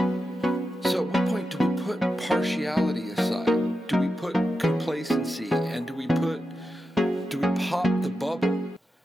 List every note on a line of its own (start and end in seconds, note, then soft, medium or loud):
0.00 0.40 F#3 medium
0.00 0.40 B3 medium
0.00 0.40 C#4 medium
0.00 0.40 B4 loud
0.44 0.64 F#3 medium
0.44 0.65 B3 medium
0.44 0.65 C#4 medium
0.44 0.65 B4 medium
0.85 1.08 F#3 medium
0.85 1.08 B3 medium
0.85 1.08 C#4 medium
0.85 1.08 B4 medium
1.14 1.37 F#3 medium
1.14 1.37 B3 medium
1.14 1.38 C#4 medium
1.14 1.38 B4 loud
1.60 1.81 F#3 medium
1.60 1.81 B3 medium
1.60 1.81 C#4 medium
1.60 1.81 B4 medium
2.01 2.25 F#3 medium
2.01 2.25 B3 medium
2.01 2.25 C#4 medium
2.01 2.25 B4 medium
2.30 2.73 F#3 medium
2.30 2.73 A#3 medium
2.30 2.73 D#4 medium
2.30 2.73 A#4 loud
2.76 2.97 F#3 medium
2.76 2.97 A#3 medium
2.76 2.98 D#4 medium
2.76 2.98 A#4 medium
3.18 3.41 F#3 medium
3.18 3.41 A#3 medium
3.18 3.41 D#4 medium
3.18 3.41 A#4 medium
3.47 3.70 F#3 loud
3.47 3.70 A#3 medium
3.47 3.70 D#4 medium
3.47 3.70 A#4 loud
3.93 4.14 F#3 medium
3.93 4.14 A#3 medium
3.93 4.14 D#4 medium
3.93 4.14 A#4 medium
4.35 4.58 F#3 medium
4.35 4.58 A#3 medium
4.35 4.58 D#4 medium
4.35 4.58 A#4 medium
4.64 4.87 E3 medium
4.64 4.87 B3 medium
4.64 4.87 C#4 medium
4.64 4.87 G#4 loud
5.10 5.31 E3 medium
5.10 5.31 B3 medium
5.10 5.31 C#4 medium
5.10 5.31 G#4 medium
5.51 5.74 E3 medium
5.51 5.74 B3 medium
5.51 5.74 C#4 medium
5.51 5.74 G#4 medium
6.09 6.32 E3 medium
6.09 6.33 B3 medium
6.09 6.33 C#4 medium
6.09 6.33 G#4 medium
6.97 7.20 F#3 medium
6.97 7.20 A#3 medium
6.97 7.20 C#4 medium
6.97 7.20 G#4 loud
7.43 7.64 F#3 medium
7.43 7.64 A#3 medium
7.43 7.64 C#4 medium
7.43 7.64 G#4 medium
7.84 8.07 F#3 medium
7.84 8.07 A#3 medium
7.84 8.07 C#4 medium
7.84 8.08 G#4 medium
8.42 8.65 F#3 medium
8.42 8.65 A#3 medium
8.42 8.66 C#4 medium
8.42 8.66 G#4 medium